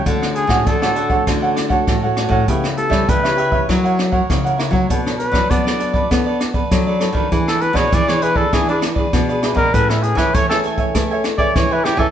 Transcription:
<<
  \new Staff \with { instrumentName = "Cavaquinho" } { \time 4/4 \key a \major \tempo 4 = 99 <d' a' cis'' fis''>8 r16 <a' cis'' fis''>16 <d' a' cis'' fis''>16 <a' cis'' fis''>16 <d' a' cis'' fis''>16 <a' cis'' fis''>16 <d' a' cis'' fis''>16 <a' cis'' fis''>16 r16 <a' cis'' fis''>8 <a' cis'' fis''>16 <d' a' cis'' fis''>16 <a' cis'' fis''>16 | <g' b' cis'' e''>8 r16 <b' cis'' e''>16 <g' b' cis'' e''>16 <b' cis'' e''>16 <g' b' cis'' e''>16 <b' cis'' e''>16 <e' ais' cis'' fis''>16 <ais' cis'' fis''>16 r16 <ais' cis'' fis''>8 <ais' cis'' fis''>16 <e' ais' cis'' fis''>16 <ais' cis'' fis''>16 | <d' a' b' d''>8 r16 <a' b' d''>16 <d' a' b' d''>16 <a' b' d''>16 <d' a' b' d''>16 <a' b' d''>16 <d' a' b'>16 <a' b' d''>16 r16 <a' b' d''>8 <a' b' d''>16 <d' a' b' d''>16 <a' b' d''>16 | <e' gis' b' d''>8 r16 <gis' b' d''>16 <e' gis' d''>16 <gis' b' d''>16 <e' gis' b' d''>16 <gis' b' d''>16 <e' gis' b' d''>16 <gis' b' d''>16 r16 <gis' b' d''>8 <gis' b' d''>16 <e' gis' b' d''>16 <gis' b' d''>16 |
<a' cis'' e'' gis''>8 r16 <cis'' e'' gis''>16 <a' cis'' e'' gis''>16 <cis'' e'' gis''>16 <a' cis'' e'' gis''>16 <cis'' e'' gis''>16 <a' cis'' e'' gis''>16 <cis'' e'' gis''>16 r16 <cis'' e'' gis''>8 <cis'' e'' gis''>16 <a' cis'' e'' gis''>16 <cis'' e'' gis''>16 | }
  \new Staff \with { instrumentName = "Trumpet" } { \time 4/4 \key a \major r8 gis'8 a'4 r2 | r8 a'8 b'4 r2 | r8 b'8 d''4 r2 | r16 a'16 b'16 cis''16 d''16 cis''16 b'16 a'16 gis'16 d'16 r4 r16 bes'16 |
b'16 e'16 gis'16 b'16 cis''16 a'16 r4 r16 d''16 cis''16 b'16 g'16 a'16 | }
  \new Staff \with { instrumentName = "Nylon-string guitar" } { \time 4/4 \key a \major << { <a cis' fis'>8. <a cis' fis'>8 <a cis' fis'>8. <a cis' fis'>8. <a cis' fis'>8 <a cis' fis'>8. | <b e' g'>16 r16 <b e' g'>8 r16 <b e' g'>8. <e' ais' cis''>8. r16 <e' ais' cis''>8 <e' ais' cis''>16 r16 | <d' a' cis''>16 <d' a' cis''>16 <d' a' cis''>8 r16 <d' a'>8. <d' a' cis''>8. r16 <d' a' cis''>8 <d' a' cis''>8 | <b d' gis'>16 r16 <b d' gis'>8. <b d' gis'>8. <b d' gis'>8 <b d' gis'>8 <b d' gis'>8 <b d' gis'>8 |
<cis' gis' b'>8 <cis' gis' b'>8. <cis' gis' b'>8. <cis' gis' b'>8. <cis' gis' b'>16 <cis' gis' b'>8 <cis' gis' b'>16 <cis' gis' b'>16 | } \\ { d4 a,4 d4 a,4 | cis4 cis4 fis4 cis4 | b4 fis4 b4 fis4 | e4 b,4 e4 b,4 |
a4 e4 a4 e4 | } >> }
  \new Staff \with { instrumentName = "Nylon-string guitar" } { \clef bass \time 4/4 \key a \major d8. a,16 d4 d4 a,8. a,16 | cis8. g16 cis4 fis4 cis8. fis16 | b,8. fis16 b4 b4 fis8. dis16 | e8. b,16 e4 e4 b,8. b,16 |
a,8. e16 a4 a4 e8. e16 | }
  \new DrumStaff \with { instrumentName = "Drums" } \drummode { \time 4/4 <hh bd>16 ss16 hh16 <hh bd ss>16 <hh bd>16 ss16 hh16 <hh bd>16 <hh bd ss>8 <hh ss>16 <hh bd>16 <hh bd ss>8 <hh ss>16 bd16 | <hh bd>16 <hh ss>16 hh16 <bd ss>16 <hh bd>16 <hh ss>16 hh16 bd16 <hh bd ss>16 hh16 <hh ss>16 bd16 <hh bd ss>16 hh16 <hh ss>16 bd16 | <hh bd>16 ss16 hh16 <hh bd ss>16 <hh bd>16 ss16 hh16 <hh bd>16 <hh bd ss>8 <hh ss>16 <hh bd>16 <hh bd ss>8 <hh ss>16 bd16 | <hh bd>16 <hh ss>16 hh16 <bd ss>16 <hh bd>16 <hh ss>16 hh16 bd16 <hh bd ss>16 hh16 <hh ss>16 bd16 <hh bd ss>16 hh16 <hh ss>16 bd16 |
<hh bd>16 ss16 hh16 <hh bd ss>16 <hh bd>16 ss16 hh16 <hh bd>16 <hh bd ss>8 <hh ss>16 <hh bd>16 <hh bd ss>8 <hh ss>16 bd16 | }
>>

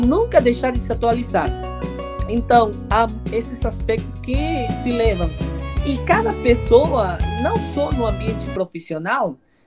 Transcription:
<<
  \new Staff \with { instrumentName = "Fiddle" } { \time 4/4 \key b \mixolydian \tempo 4 = 168 r1 | r1 | r1 | fis''4. e''8 dis''4 r8 cis''8 |
d''8 b'8 a'2~ a'8 r8 | gis''4. fis''8 e''4 r8 cis''8 | }
  \new Staff \with { instrumentName = "Resonator guitar played with a steel bar" } { \time 4/4 \key b \mixolydian b'2.~ b'8 r8 | fis'8 cis''8 b'8 cis''2~ cis''8~ | cis''2. r4 | r1 |
r1 | r1 | }
  \new Staff \with { instrumentName = "Steel-string acoustic guitar" } { \time 4/4 \key b \mixolydian << { r4 <fis b cis' fis'>8 <cis' fis'>8 r4 <fis b cis' fis'>8 <cis' fis'>8 | r4 <fis b cis' fis'>4 r4 <fis b cis' fis'>4 | r4 <fis b cis' fis'>8 <cis' fis'>8 r2 | r4 <e b cis' e'>8 <cis' e'>8 r4 <e b cis' e'>8 <cis' e'>8 |
r4 <d a d' fis'>8 <d' fis'>8 r2 | r4 <e gis cis' e'>8 <cis' e'>8 r4 <e gis cis' e'>8 <cis' e'>8 | } \\ { b,2 fis,2 | b,2 fis,2 | b,2 fis,4 b,4 | a,2 e,2 |
d2 gis,4 fis,4 | e,2 b,2 | } >> }
  \new Staff \with { instrumentName = "Fingered electric bass" } { \clef bass \time 4/4 \key b \mixolydian b,,2 fis,,2 | b,,2 fis,,2 | b,,2 fis,,2 | a,,2 b,,4 cis,4 |
d,2 cis,4 d,4 | e,2 b,,2 | }
  \new DrumStaff \with { instrumentName = "Drums" } \drummode { \time 4/4 <hh bd>8 hh8 <hh sn>8 hh8 <hh bd>8 <hh bd>8 <hh sn>8 hh8 | <hh bd>8 hh8 <hh sn>8 hh8 <hh bd>8 <hh bd>8 <hh sn>8 hh8 | <hh bd>8 hh8 <hh sn>8 hh8 <hh bd>8 <hh bd>8 <hh sn>8 hh8 | <cymc bd>8 cymr8 <cymr sn>8 cymr8 <bd cymr>8 <bd cymr>8 <cymr sn>8 cymr8 |
<bd cymr>8 cymr8 <cymr sn>8 cymr8 <bd cymr>8 <bd cymr>8 <cymr sn>8 cymr8 | <bd cymr>8 cymr8 <cymr sn>8 cymr8 <bd cymr>8 <bd cymr>8 <cymr sn>8 cymr8 | }
>>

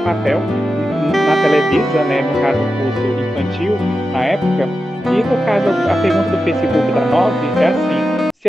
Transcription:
<<
  \new Staff \with { instrumentName = "Violin section" } { \time 4/4 \key g \major \tempo 4 = 144 << { a1 | <c' e' d''>1 | g''1 | \key c \major <d' e''>1 |
<c'' dis''>1 | } \\ { <g d' b'>1 | <b' fis''>1~ | <b' fis''>1 | <b' d''>1 |
a'1 | } >> }
  \new Staff \with { instrumentName = "Tenor saxophone" } { \time 4/4 \key g \major e'4 d'4 e'8 g'4. | fis'4 d'4. r4. | r1 | \key c \major b8 c'4 f'8 e'8 e'4 c'8 |
c'8 b4. c'8 dis'4 dis'8 | }
  \new Staff \with { instrumentName = "Nylon-string guitar" } { \time 4/4 \key g \major << { <g b d'>8 <g b d'>8 <g b d'>4. <g b d'>4. | <c' fis' b'>4. <c' fis' b'>4. <c' fis' b'>4 | <fis b d'>4 <fis b d'>4 r8 <fis b d'>4. | \key c \major <e b d'>8 <e d'>4 <e b d'>4. <e b d'>8 r8 |
<a c' dis'>8 r8 <a c' dis'>8 r8 <a c' dis'>8 <a c' dis'>4. | } \\ { a,2 e2 | d2 a,2 | g,2 d2 | c2 g,2 |
b,2 fis2 | } >> }
>>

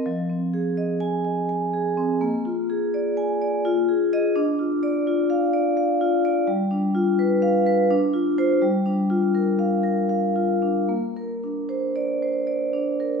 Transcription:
\new Staff \with { instrumentName = "Vibraphone" } { \time 3/4 \key bes \mixolydian \tempo 4 = 83 << { r4 \tuplet 3/2 { r8 aes''4 } r4 | r4 \tuplet 3/2 { r8 aes''4 r4 ees''8 } | r4 \tuplet 3/2 { r8 f''4 } r4 | r4 \tuplet 3/2 { r8 f''4 r4 c''8 } |
r4 \tuplet 3/2 { r8 f''4 } r4 | r4 \tuplet 3/2 { r8 d''4 } r4 | } \\ { \tuplet 3/2 { f8 c'8 aes'8 ees''4 ees''8 aes''8 aes'8 c'8 } | \tuplet 3/2 { bes8 f'8 aes'8 d''4 d''8 f'8 aes'8 aes'8 } | \tuplet 3/2 { d'8 f'8 d''8 f'4 d''8 f''8 f'8 d''8 } | \tuplet 3/2 { g8 d'8 f'8 b'4 b'8 d'8 f'8 f'8 } |
\tuplet 3/2 { g8 d'8 f'8 bes'4 bes'8 f''8 f'8 d'8 } | \tuplet 3/2 { bes8 bes'8 d'8 c''4 c''8 d''8 d'8 bes'8 } | } >> }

